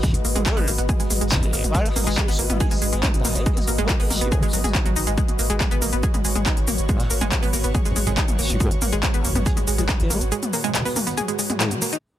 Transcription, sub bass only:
X:1
M:4/4
L:1/16
Q:1/4=140
K:G#m
V:1 name="Sub bass" clef=bass
z G,,, G,,, G,,, z G,,, G,,, G,,, z G,,, G,,, G,,, z G,,, G,,, G,,, | z G,,, G,,, G,,, z G,,, G,,, G,,, z G,,, G,,, G,,, z G,,, G,,, G,,, | z G,,, G,,, G,,, z G,,, G,,, G,,, z G,,, G,,, G,,, z G,,, G,,, G,,, | z G,,, G,,, G,,, z G,,, G,,, G,,, z G,,, G,,, G,,, z G,,, G,,, G,,, |
z G,,, G,,, G,,, z G,,, G,,, G,,, z G,,, G,,, G,,, z G,,, G,,, G,,, | z G,,, G,,, G,,, z G,,, G,,, G,,, z G,,, G,,, G,,, z G,,, G,,, G,,, | z16 |]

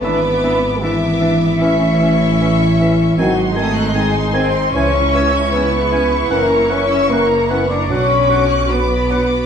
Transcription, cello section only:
X:1
M:4/4
L:1/16
Q:1/4=76
K:A
V:1 name="Cello section"
B,4 E,12 | F,2 A,2 G,2 ^B,2 C4 =B,4 | ^A,2 C2 A,2 B, D C4 B,4 |]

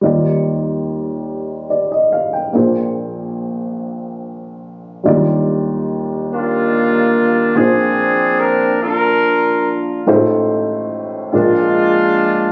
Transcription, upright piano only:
X:1
M:6/8
L:1/16
Q:3/8=48
K:Eb
V:1 name="Upright piano"
z8 d e f g- | g z8 z3 | z12 | z12 |
z12 |]
V:2 name="Upright piano"
[E,,E,G,EFd]12 | [B,,,B,,B,DAc]12 | [E,,E,_G,=G,DFd]12 | [B,,,B,,B,DAc]12 |
[=A,,,=A,,_A,=A,EFc]6 [B,,,B,,_A,DFB]6 |]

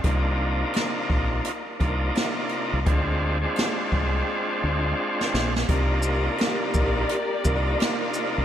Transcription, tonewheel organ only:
X:1
M:4/4
L:1/16
Q:"Swing 16ths" 1/4=85
K:Cm
V:1 name="Tonewheel organ"
[C,B,DEF]8 z2 [C,B,DEF]6 | [A,CDF]3 [A,CDF]12 z | [C,B,DEF]8 z2 [C,B,DEF]6 |]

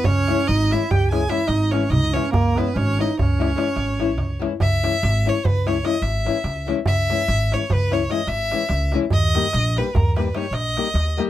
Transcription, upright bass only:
X:1
M:11/8
L:1/8
Q:1/4=146
K:none
V:1 name="Upright bass" clef=bass
^C,,2 ^G,,,2 C,,3 G,,,2 C,,2 | ^C,,2 ^G,,,2 C,,3 G,,,2 C,,2 | ^C,,2 ^G,,,2 C,,3 G,,,2 C,,2 | ^C,,2 ^G,,,2 C,,3 G,,,2 C,,2 |
^D,,2 ^A,,,2 D,,3 A,,,2 D,,2 |]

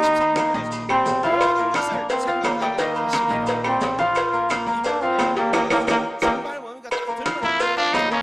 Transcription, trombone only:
X:1
M:4/4
L:1/8
Q:1/4=174
K:Eblyd
V:1 name="Trombone"
E3 z2 C2 F- | F2 D2 C2 B, B,- | B,4- B, C2 F- | F2 B,2 D C2 B, |
B, B, B, z B, z3 | z8 |]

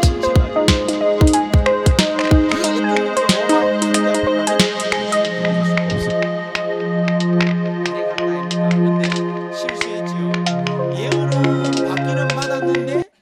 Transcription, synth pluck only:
X:1
M:4/4
L:1/16
Q:"Swing 16ths" 1/4=92
K:Fm
V:1 name="Synth pluck"
z c z E c E e E a z c z E c E e | E a z c z E c E e E c a A z A e | z16 | z16 |
f z c z F c F d F f z c z F c F |]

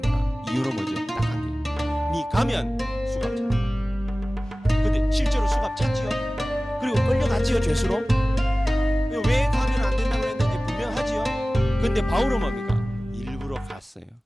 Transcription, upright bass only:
X:1
M:4/4
L:1/8
Q:1/4=104
K:Gm
V:1 name="Upright bass" clef=bass
G,,, z3 D,,4 | G,,,4 G,,,4 | G,,,4 G,,,4 | F,,,4 G,,,4 |
G,,,4 G,,,4 | F,,,4 G,,,4 |]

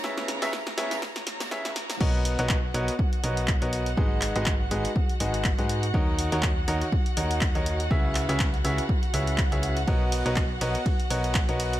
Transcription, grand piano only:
X:1
M:4/4
L:1/16
Q:"Swing 16ths" 1/4=122
K:B
V:1 name="Grand piano"
[C,EGBce]3 [C,EGBce] z2 [C,EGBce] z4 z [C,EGBce] z3 | [B,FABcd]3 [B,FABcd] z2 [B,FABcd] z3 [B,FABcd]2 z [B,FABcd]2 z | [G,DFGBd]3 [G,DFGBd] z2 [G,DFGBd] z3 [G,DFGBd]2 z [G,DFGBd]2 z | [D,DFAcd]3 [D,DFAcd] z2 [D,DFAcd] z3 [D,DFAcd]2 z [D,DFAcd]2 z |
[C,EGBce]3 [C,EGBce] z2 [C,EGBce] z3 [C,EGBce]2 z [C,EGBce]2 z | [B,FABcd]3 [B,FABcd] z2 [B,FABcd] z3 [B,FABcd]2 z [B,FABcd]2 z |]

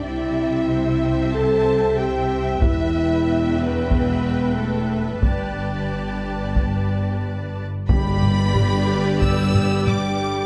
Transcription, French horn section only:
X:1
M:4/4
L:1/8
Q:1/4=92
K:G
V:1 name="French horn section"
E4 A2 G2 | E3 B, B,2 A,2 | G,6 z2 | [G,G]8 |]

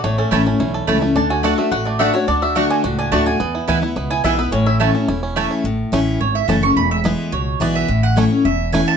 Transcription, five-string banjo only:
X:1
M:4/4
L:1/8
Q:1/4=214
K:A
V:1 name="Five-string banjo"
A, C A, C E A E A, | D F A A, F A, D F | D F A, D F D A, F | B, E E E B, E E B, |
C E A, C E C A, E | z2 [A,CE] z3 [A,CE] z | z2 [B,E] z3 [B,E] z | z2 [A,CE] z3 [A,CE] z |]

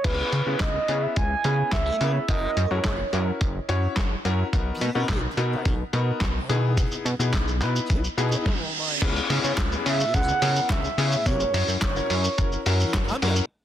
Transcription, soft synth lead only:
X:1
M:4/4
L:1/16
Q:1/4=107
K:C#dor
V:1 name="Soft synth lead"
B4 d3 e g4 e4 | d3 c4 z8 z | z16 | z16 |
z6 e2 f4 e4 | c4 c8- c2 z2 |]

